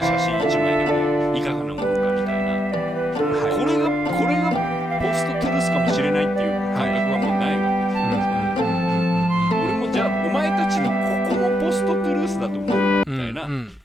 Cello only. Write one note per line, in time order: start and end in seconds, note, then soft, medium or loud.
0.00 0.43 E3 medium
0.43 1.59 D3 medium
1.82 2.75 G3 medium
2.73 3.18 E3 medium
3.19 4.10 D3 medium
4.09 4.54 F3 medium
4.54 5.46 E3 medium
5.45 5.91 F3 medium
5.90 8.60 G3 medium
8.60 9.52 F3 medium
9.51 9.96 A3 medium
9.97 11.31 G3 medium
11.33 12.49 G3 medium
12.71 13.03 G3 medium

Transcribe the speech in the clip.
た写真1枚でもいかがなものかみたいな、はい。これがこれがポストトゥルースかもしれないっていう感覚はもうないわけですよね、俺もじゃあお前たちのここもポストトゥルースだと思うわみたいうんうなん。